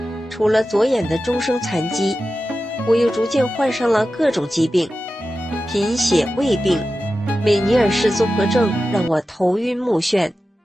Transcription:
Already playing: cello E2, viola B3, violin G#4
0.43 cello A2, violin E5
0.74 viola C#4, violin A4
1.02 cello E2, violin A5
1.33 viola C#4, violin A4 G#5
1.61 cello A2, violin F#5
1.91 viola D4, violin A4
2.19 cello A2, violin E5
2.50 viola C#4, violin E4
2.77 cello A2, violin C#5
3.07 viola E4, violin F#4
3.36 cello A2, violin F#5
3.55 violin E5
3.68 viola E4, violin F#4 D#5
3.85 violin C#5
3.97 cello B2, violin B4
4.29 viola E4, violin G#4
4.59 cello B2
4.90 viola D#4, violin F#4 F#5
5.08 violin D#5
5.21 cello E2, violin E5
5.38 violin F#5
5.51 viola B3, violin G#4 G#5
5.68 violin A5
5.80 cello D#2, violin G#5
5.98 violin F#5
6.10 viola C4, violin G#4 G#5
6.26 violin F#5
6.39 cello C#2, violin E5
6.68 viola C#4, violin G#4
6.98 cello G#2, violin E5
7.27 viola C#4, violin G#4 G#5
7.42 violin E5
7.54 cello C#2, viola B3, violin G#4 F5
7.70 violin F#5
7.84 violin G#5
7.99 violin A5
8.12 cello F#2, viola A3, violin E4 G#5
8.71 cello B2, viola B3, violin D#4 F#5

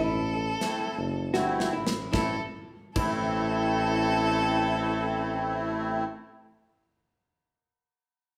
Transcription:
Already playing: tuba A1, hollow-body jazz guitar E4, violin A4
0.60 accordion A3 C4 E4, snare, closed hi-hat
0.97 tuba F#1
1.33 tuba G1, accordion A3 C4 E4, hollow-body jazz guitar F#4, snare
1.60 snare
1.73 tuba A1, hollow-body jazz guitar E4
1.87 snare
2.12 tuba A1, accordion A3 C4 E4, hollow-body jazz guitar E4, violin A4, kick, snare
2.94 tuba A1, accordion A3 C4 E4, hollow-body jazz guitar E4, violin A4, kick, crash

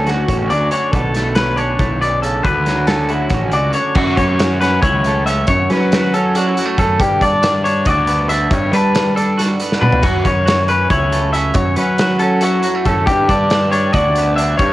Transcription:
Already playing: picked electric bass D2, clean electric guitar D2 D3 F#3 C#4
0.06 clean electric guitar F#4, snare, closed hi-hat
0.28 picked electric bass A1, clean electric guitar C#4, kick, closed hi-hat
0.50 picked electric bass D2, clean electric guitar F#3 D5, closed hi-hat
0.71 clean electric guitar D3 C#5, closed hi-hat
0.92 picked electric bass B1, clean electric guitar B2 A4, kick, closed hi-hat
1.14 clean electric guitar A3, snare, closed hi-hat
1.35 clean electric guitar C#4 B4, snare, closed hi-hat
1.56 clean electric guitar D4 C#5, closed hi-hat
1.79 picked electric bass B1, clean electric guitar A2, kick, closed hi-hat
2.01 clean electric guitar B2 D5, closed hi-hat
2.22 clean electric guitar C#3 A4, closed hi-hat
2.43 clean electric guitar D2 B4, picked electric bass D2, kick, closed hi-hat
2.66 clean electric guitar F#3, snare, closed hi-hat
2.87 clean electric guitar C#4 A4, snare, closed hi-hat
3.09 clean electric guitar E4 F#4, closed hi-hat
3.30 picked electric bass A1, kick, snare, closed hi-hat
3.34 clean electric guitar C#4
3.52 picked electric bass C#2, clean electric guitar F#3 D5, closed hi-hat
3.73 clean electric guitar D3 C#5, closed hi-hat
3.95 picked electric bass F#2, clean electric guitar F#2 F#4, kick, crash
4.16 picked electric bass F#2, clean electric guitar C#4 C#5, kick, closed hi-hat
4.39 clean electric guitar F#4, snare, closed hi-hat
4.61 clean electric guitar C#4 B4, snare, closed hi-hat
4.82 picked electric bass C#2, clean electric guitar E4 C#5, kick, closed hi-hat
5.04 clean electric guitar A3, closed hi-hat
5.26 clean electric guitar C#4 E5, closed hi-hat
5.47 clean electric guitar F#2 C#5, picked electric bass F#2, kick, closed hi-hat
5.70 picked electric bass F#3, clean electric guitar C#4 B4, snare, closed hi-hat
5.92 clean electric guitar F#4, snare, closed hi-hat
6.14 clean electric guitar C#4 A4, closed hi-hat
6.35 clean electric guitar D4 F#4, closed hi-hat
6.46 clean electric guitar E4
6.57 clean electric guitar F#3, closed hi-hat
6.65 clean electric guitar A3
6.78 picked electric bass F#2, clean electric guitar C#4 A4, kick, closed hi-hat
7.00 clean electric guitar G2 G4, picked electric bass G2, kick, closed hi-hat
7.21 picked electric bass G2, clean electric guitar D4 D5, kick, closed hi-hat
7.42 clean electric guitar D4, snare, closed hi-hat
7.64 clean electric guitar D4 C#5, closed hi-hat
7.85 picked electric bass D2, clean electric guitar F#4 D5, kick, closed hi-hat
8.07 clean electric guitar B3, closed hi-hat
8.29 clean electric guitar D4 E5, closed hi-hat
8.51 picked electric bass G2, clean electric guitar G2 C#5, kick, closed hi-hat
8.73 picked electric bass G3, clean electric guitar D4 B4, closed hi-hat
8.93 clean electric guitar D4, snare, closed hi-hat
9.16 clean electric guitar D4 A4, closed hi-hat
9.38 clean electric guitar F#4, snare, closed hi-hat
9.60 clean electric guitar B3, closed hi-hat
9.72 snare
9.81 picked electric bass B2, clean electric guitar D4 B4, mid tom
9.92 floor tom
10.02 clean electric guitar F#2 F#4, picked electric bass F#2, kick, closed hi-hat, crash
10.25 picked electric bass F#2, clean electric guitar C#4 C#5, kick, closed hi-hat
10.46 clean electric guitar F#4, snare, closed hi-hat
10.68 clean electric guitar C#4 B4, closed hi-hat
10.90 picked electric bass C#2, clean electric guitar E4 C#5, kick, closed hi-hat
11.12 clean electric guitar A3, closed hi-hat
11.33 clean electric guitar C#4 E5, closed hi-hat
11.54 clean electric guitar F#2 C#5, picked electric bass F#2, kick, closed hi-hat
11.76 picked electric bass F#3, clean electric guitar C#4 B4, closed hi-hat
11.98 clean electric guitar F#4, snare, closed hi-hat
12.19 clean electric guitar C#4 A4, closed hi-hat
12.41 clean electric guitar E4 F#4, closed hi-hat
12.62 clean electric guitar F#3, closed hi-hat
12.75 clean electric guitar A3
12.85 picked electric bass F#2, clean electric guitar C#4 A4, kick, closed hi-hat
13.06 picked electric bass G2, clean electric guitar G2 G4, kick, closed hi-hat
13.28 picked electric bass G2, clean electric guitar D4 D5, kick, closed hi-hat
13.50 clean electric guitar D4, snare, closed hi-hat
13.72 clean electric guitar D4 C#5, closed hi-hat
13.93 picked electric bass D2, clean electric guitar F#4 D5, kick, closed hi-hat
14.15 clean electric guitar B3, closed hi-hat
14.36 clean electric guitar D4 E5, closed hi-hat
14.58 picked electric bass G2, clean electric guitar G2 C#5, kick, closed hi-hat

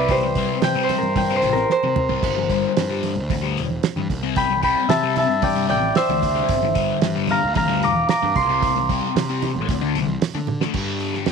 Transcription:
Already playing: picked electric bass C2, distorted electric guitar C3 G3 C4, harp B4 D5 E5 G5
0.08 harp G4 C5, kick, open hi-hat, low conga
0.23 muted distorted electric guitar stroke
0.35 distorted electric guitar C3 G3 C4, kick, open hi-hat
0.62 picked electric bass C3, harp G5, muted distorted electric guitar stroke, snare, open hi-hat
0.75 distorted electric guitar C3 G3 C4
0.83 harp C5
0.89 open hi-hat, high conga, low conga
0.98 harp A#4
1.02 picked electric bass G2, high conga
1.16 harp G5, muted distorted electric guitar stroke, kick, open hi-hat, high conga, low conga
1.30 distorted electric guitar C3 G3 C4
1.36 harp C5
1.42 picked electric bass A1, open hi-hat
1.53 harp A#4, snare, high conga
1.70 harp C5, snare
1.83 picked electric bass C3, muted distorted electric guitar stroke, high conga
1.96 mid tom, low conga
2.09 distorted electric guitar C3 G3 C4, floor tom
2.23 picked electric bass G1, kick, crash
2.37 muted distorted electric guitar stroke
2.50 distorted electric guitar G2 D3 G3, kick, open hi-hat
2.77 picked electric bass G2, muted distorted electric guitar stroke, snare, open hi-hat
2.90 distorted electric guitar G2 D3 G3
3.03 open hi-hat, high conga
3.17 picked electric bass D2
3.30 muted distorted electric guitar stroke, kick, open hi-hat, high conga
3.42 distorted electric guitar G2 D3 G3
3.57 picked electric bass E1, open hi-hat
3.70 high conga
3.83 snare, open hi-hat
3.96 picked electric bass G2, muted distorted electric guitar stroke, high conga
4.10 picked electric bass C2, kick, open hi-hat, low conga
4.23 distorted electric guitar C3 G3 C4
4.36 harp G5 B5, kick, open hi-hat
4.50 muted distorted electric guitar stroke
4.62 distorted electric guitar C3 G3 C4, harp G5 B5, kick, open hi-hat
4.89 picked electric bass C3, harp E5 A5, muted distorted electric guitar stroke, snare, open hi-hat
5.03 distorted electric guitar C3 G3 C4
5.16 harp E5 A5, open hi-hat, high conga, low conga
5.28 picked electric bass G2
5.42 harp D5 G5, muted distorted electric guitar stroke, kick, open hi-hat, high conga
5.55 distorted electric guitar C3 G3 C4
5.69 picked electric bass A1, harp D5 G5, open hi-hat
5.83 high conga
5.95 harp C5 E5, snare, open hi-hat
6.09 picked electric bass D2, muted distorted electric guitar stroke, high conga
6.22 kick, open hi-hat, low conga
6.35 distorted electric guitar C3 G3 C4
6.49 picked electric bass G1, kick, open hi-hat
6.62 muted distorted electric guitar stroke
6.75 distorted electric guitar G2 D3 G3, kick, open hi-hat
7.02 picked electric bass G2, muted distorted electric guitar stroke, snare, open hi-hat
7.16 distorted electric guitar G2 D3 G3
7.28 harp F5 A#5, open hi-hat, high conga, low conga
7.44 picked electric bass D2
7.55 harp F5 A#5, muted distorted electric guitar stroke, kick, open hi-hat, high conga
7.68 distorted electric guitar G2 D3 G3
7.83 picked electric bass E1, harp A#5 D6, open hi-hat
7.96 high conga
8.09 harp A#5 D6, snare, open hi-hat
8.22 picked electric bass G2, muted distorted electric guitar stroke, high conga
8.36 picked electric bass C2, harp C6, kick, open hi-hat, low conga
8.49 distorted electric guitar C3 G3 C4
8.62 kick, open hi-hat
8.76 muted distorted electric guitar stroke
8.89 distorted electric guitar C3 G3 C4, kick, open hi-hat
9.16 picked electric bass C3, muted distorted electric guitar stroke, snare, open hi-hat
9.29 distorted electric guitar C3 G3 C4
9.42 open hi-hat, high conga, low conga
9.56 picked electric bass A1, high conga
9.68 picked electric bass D2, muted distorted electric guitar stroke, kick, open hi-hat
9.81 distorted electric guitar D3 A3 D4
9.95 picked electric bass C2, open hi-hat
10.09 high conga
10.22 snare, open hi-hat
10.35 picked electric bass D3, muted distorted electric guitar stroke
10.47 high tom, low conga
10.61 distorted electric guitar D3 A3 D4, snare
10.74 picked electric bass G2, distorted electric guitar G2 D3, kick, crash
10.79 distorted electric guitar G3
11.00 open hi-hat
11.14 distorted electric guitar D3 G3, snare
11.26 picked electric bass E2, distorted electric guitar G2, snare, open hi-hat

